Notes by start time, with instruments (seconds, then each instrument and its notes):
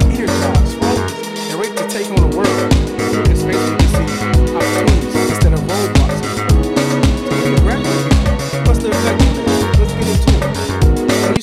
Already playing: string section E3
0.00 slap bass F#1, string section G#3 A#4, tine electric piano A#3 C#4 E4 A#4, kick, closed hi-hat
0.15 closed hi-hat
0.27 slap bass F#2, open hi-hat, cowbell
0.42 closed hi-hat, cowbell
0.55 slap bass F#1, kick, closed hi-hat
0.70 closed hi-hat
0.81 slap bass F#2, tine electric piano A#3 C#4 E4 G#4, open hi-hat
0.96 slap bass F#2, closed hi-hat
1.08 closed hi-hat
1.23 closed hi-hat
1.36 open hi-hat
1.50 closed hi-hat
1.64 closed hi-hat
1.77 closed hi-hat, cowbell
1.91 open hi-hat
2.04 closed hi-hat
2.16 slap bass G#1, tine electric piano B3 D#4 F#4 A#4, string section B3 F#4, kick, closed hi-hat
2.32 closed hi-hat
2.44 slap bass G#2, snare, open hi-hat, cowbell
2.58 closed hi-hat, cowbell
2.71 slap bass G#1, kick, snare, closed hi-hat
2.87 closed hi-hat
2.98 slap bass G#2, tine electric piano B3 D#4 F#4 A#4, open hi-hat
3.12 slap bass G#2, closed hi-hat
3.25 slap bass G#1, kick, closed hi-hat
3.40 closed hi-hat
3.52 slap bass G#2, tine electric piano B3 D#4 F#4 A#4, open hi-hat
3.67 closed hi-hat
3.79 slap bass G#1, kick, snare, closed hi-hat
3.94 kick, closed hi-hat, cowbell
4.07 slap bass G#2, open hi-hat
4.21 slap bass G#2, closed hi-hat
4.33 slap bass G#1, tine electric piano B3 D#4 F#4 B4, kick, closed hi-hat
4.47 closed hi-hat
4.60 slap bass G#2, open hi-hat, cowbell
4.73 closed hi-hat, cowbell
4.88 slap bass G#1, kick, snare, closed hi-hat
5.01 closed hi-hat
5.14 slap bass G#2, tine electric piano B3 D#4 F#4 A#4, open hi-hat
5.29 slap bass G#2, closed hi-hat
5.41 slap bass G#1, kick, closed hi-hat
5.56 closed hi-hat
5.69 slap bass G#2, open hi-hat
5.83 closed hi-hat
5.95 slap bass G#1, kick, snare, closed hi-hat
6.09 closed hi-hat, cowbell
6.23 slap bass G#2, open hi-hat
6.37 slap bass G#2, closed hi-hat
6.48 slap bass C#2, string section E3 B3 C#5, tine electric piano B3 D#4 E4 G#4, kick, closed hi-hat
6.63 closed hi-hat
6.76 slap bass C#3, snare, open hi-hat, cowbell
6.90 closed hi-hat, cowbell
7.03 slap bass C#2, kick, snare, closed hi-hat
7.17 closed hi-hat
7.30 slap bass C#3, tine electric piano B3 D#4 E4 G#4, open hi-hat
7.45 slap bass C#3, closed hi-hat
7.57 slap bass C#2, kick, closed hi-hat
7.71 closed hi-hat
7.84 slap bass C#3, tine electric piano B3 D#4 E4 G#4, open hi-hat
7.99 closed hi-hat
8.11 slap bass C#2, kick, snare, closed hi-hat
8.26 kick, closed hi-hat, cowbell
8.39 slap bass C#3, open hi-hat
8.53 slap bass C#3, closed hi-hat
8.64 slap bass F#1, string section G#3 A#4, tine electric piano A#3 C#4 E4 A#4, kick, closed hi-hat
8.80 closed hi-hat
8.92 slap bass F#2, open hi-hat, cowbell
9.07 closed hi-hat, cowbell
9.20 slap bass F#1, kick, snare, closed hi-hat
9.34 closed hi-hat
9.46 slap bass F#2, tine electric piano A#3 C#4 E4 G#4, open hi-hat
9.61 slap bass F#2, closed hi-hat
9.74 slap bass F#1, kick, closed hi-hat
9.89 closed hi-hat
10.01 slap bass F#2, open hi-hat
10.15 muted slap bass stroke, kick, closed hi-hat
10.28 slap bass F#1, kick, snare, closed hi-hat
10.42 closed hi-hat, cowbell
10.54 slap bass F#2, open hi-hat
10.69 slap bass F#2, closed hi-hat
10.81 slap bass G#1, tine electric piano B3 D#4 F#4 A#4, string section B3 F#4, kick, closed hi-hat
10.97 closed hi-hat
11.08 slap bass G#2, snare, open hi-hat, cowbell
11.23 closed hi-hat, cowbell